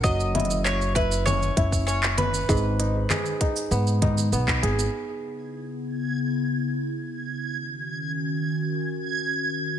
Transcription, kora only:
\new Staff \with { instrumentName = "Kora" } { \time 4/4 \key cis \dorian \tempo 4 = 98 fis8 e'4 e'8 cis'8 e'8 cis'4 | gis,8 dis'8 gis'8 dis'8 b8 dis'8 b8 gis'8 | r1 | r1 | }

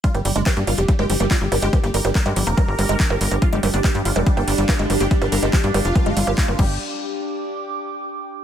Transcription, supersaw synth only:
\new Staff \with { instrumentName = "Supersaw synth" } { \clef bass \time 4/4 \key g \minor \tempo 4 = 142 f'16 g16 g16 d'16 g16 g16 f'16 g16 g16 g'16 g16 g16 f'16 g16 g16 g'16 | g16 g16 bes'16 g16 bes'16 g16 g16 bes'2 r16 | f'16 g16 g16 d'16 g16 g16 f'16 g16 g16 g'16 g16 g16 f'16 g16 g16 g'16 | g16 g16 bes'16 g16 g'16 g16 g16 f'4.~ f'16 g'8 |
r1 | }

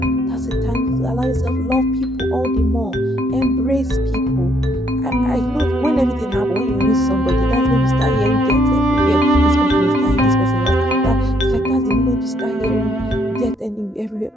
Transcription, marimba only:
\new Staff \with { instrumentName = "Marimba" } { \time 7/8 \key a \minor \tempo 4 = 124 c'4 a'8 c'4 a'8 c'8 | c'4 g'8 c'4 g'8 c'8 | c'4 a'8 c'4 a'8 c'8 | b4 g'8 b4 g'8 c'8 |
c'4 a'8 c'4 a'8 c'8 | c'4 g'8 c'4 g'8 c'8 | c'4 g'8 c'4 g'8 c'8 | c'4 g'8 c'4 g'8 c'8 | }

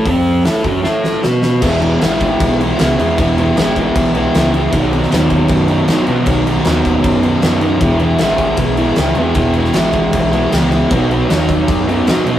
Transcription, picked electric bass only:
\new Staff \with { instrumentName = "Picked electric bass" } { \clef bass \time 4/4 \key e \lydian \tempo 4 = 155 f,4 a,8 fis,8 a,4 b,4 | e,,4 gis,,4 b,,4 cis,8 e,8 | e,,4 gis,,4 b,,4 cis,4 | b,,4 dis,4 fis,4 gis,8 b,8 |
b,,4 dis,4 fis,4 fis,4 | e,,4 gis,,4 b,,4 cis,8 e,8 | e,,4 gis,,4 b,,4 cis,4 | b,,4 dis,4 fis,4 gis,8 b,8 | }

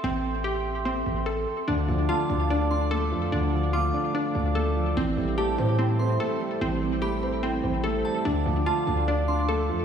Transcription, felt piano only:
\new Staff \with { instrumentName = "Felt piano" } { \time 4/4 \key d \dorian \tempo 4 = 146 r1 | d8 f8 a8 d'8 d''8 d'8 a8 f8 | d8 f8 a8 d'8 d''8 d'8 a8 f8 | e8 g8 a8 c'8 e'8 c'8 a8 g8 |
e8 g8 a8 c'8 e'8 c'8 a8 g8 | d8 f8 a8 d'8 d''8 d'8 a8 f8 | }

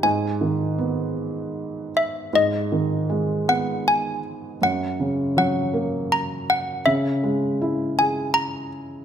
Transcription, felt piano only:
\new Staff \with { instrumentName = "Felt piano" } { \clef bass \time 3/4 \key gis \minor \tempo 4 = 80 gis,8 dis8 b2 | gis,8 dis8 gis8 b4. | fis,8 cis8 fis8 ais4. | cis8 gis8 e'8 gis'4. | }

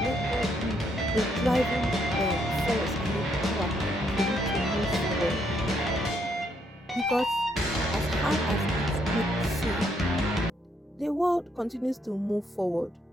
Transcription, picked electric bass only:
\new Staff \with { instrumentName = "Picked electric bass" } { \clef bass \time 4/4 \key d \minor \tempo 4 = 160 d,,8 cis,8 d,,8 d,,8 d,,8 d,,8 bes,,8 cis,8 | d,,8 cis,8 d,,8 d,,8 d,,8 d,,8 d,,8 d,,8 | d,,8 cis,8 d,,8 d,,8 g,,8 cis,8 c,8 c,8 | d,,8 cis,8 d,,8 d,,8 d,,8 d,,8 d,,8 cis,8 |
r1 | d,,8 ees,,8 d,,8 d,,8 ees,,8 g,,8 d,,8 d,,8 | bes,,4 d,,8 d,,8 r8 f,,8 gis,,8 a,,8 | }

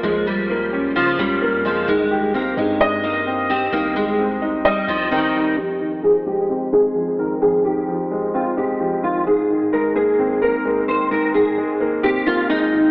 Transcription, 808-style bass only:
\new Staff \with { instrumentName = "808-style bass" } { \clef bass \time 4/4 \key f \minor \tempo 4 = 130 des,2 des8 des,8. f,8. | c,4. g,2~ g,8 | c,2~ c,8 c,4 r8 | r1 |
r1 | r1 | r1 | }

